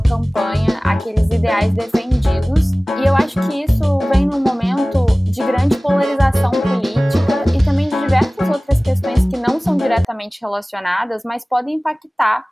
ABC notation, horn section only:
X:1
M:4/4
L:1/16
Q:"Swing 16ths" 1/4=95
K:F#m
V:1 name="Horn section"
z16 | z16 | z6 [A,CGc] z [A,CGc] z [A,CGc] z [A,CGc]3 z | z16 |]